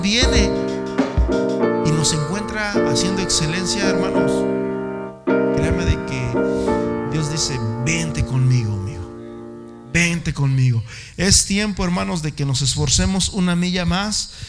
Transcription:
0.05 closed hi-hat
0.21 C3 G3 D#4 A#4, kick, closed hi-hat
0.36 kick, closed hi-hat
0.55 closed hi-hat
0.68 closed hi-hat
0.86 closed hi-hat
0.99 snare, clap
1.17 kick, closed hi-hat
1.28 C3 G3 D#4 A#4, closed hi-hat
1.49 closed hi-hat
1.60 A#2 F3 D4 A4
2.74 A#2 F3 D4 A4
3.82 C3 G3 D#4 A#4
4.14 C3 G3 D#4 A#4
5.27 C3 G3 D#4 A#4
6.33 C3 G3 D#4 A#4
6.67 A#2 F3 D4 A4

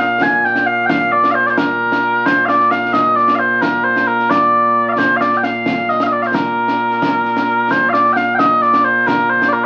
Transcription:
Already playing: A#2 A#3
0.00 F5
0.21 G#5, concert bass drum, snare
0.44 G5, snare
0.55 snare
0.66 F5
0.86 F5 G5, concert bass drum, snare
1.12 D5
1.24 snare
1.31 C5 F5
1.46 C5 D5, snare
1.58 A#4, concert bass drum, snare
1.92 snare
2.26 C5, concert bass drum, snare
2.46 D5 F5, snare
2.60 snare
2.71 F5, snare
2.93 D#5, concert bass drum, snare
3.16 D5, snare
3.28 snare
3.35 C5 F5
3.62 A#4, concert bass drum, snare
3.84 C5
3.96 snare
4.07 A#4
4.20 snare
4.30 D5, concert bass drum, snare
4.89 D5 F5
4.98 C5, concert bass drum, snare
5.17 F5
5.21 D5, snare
5.32 snare
5.37 G5
5.43 F5, snare
5.66 concert bass drum, snare
5.89 D#5, snare
6.00 F5, snare
6.07 D#5
6.12 D5
6.22 F5, snare
6.27 C5
6.34 A#4, concert bass drum, snare
6.68 snare
6.91 snare
7.02 concert bass drum, snare
7.25 snare
7.37 snare
7.71 C5, concert bass drum, snare
7.89 D5 F5
7.94 snare
8.05 snare
8.13 F5 G5, snare
8.35 G5
8.39 D#5, concert bass drum, snare
8.62 D5, snare
8.74 snare
8.84 C5
9.07 A#4, concert bass drum, snare
9.30 C5
9.42 snare
9.48 D5
9.53 A#4

